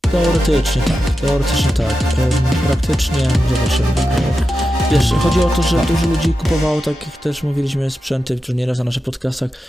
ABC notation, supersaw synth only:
X:1
M:4/4
L:1/16
Q:1/4=145
K:Gm
V:1 name="Supersaw synth"
[G,DBcfa]3 [G,DBcfg]6 [G,DBcfa]4- [G,DBcfa] [D,Dcfa] [D,Dcfa]- | [D,Dcfa]3 [D,Dcfa]4- [D,Dcfa] [D,Dcfa] [D,Dcfc'] z [D,Dcfa]4- [D,Dcfa] | [CGdeb]3 [CGdea]6 [CGdeb]4- [CGdeb] [CGdeb] [B,Fcda]- | [B,Fcda]3 [B,Fcda]4- [B,Fcda] [B,Fcda] [B,Fcdb] [B,Fcda]2 z2 [G,DBcfa]2 |
z16 |]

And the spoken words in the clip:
Teoretycznie tak, teoretycznie tak. Praktycznie zobaczymy, bo wiesz, chodzi o to, że No. dużo ludzi kupowało, tak jak też mówiliśmy, sprzęty, czy nieraz na naszych podcastach,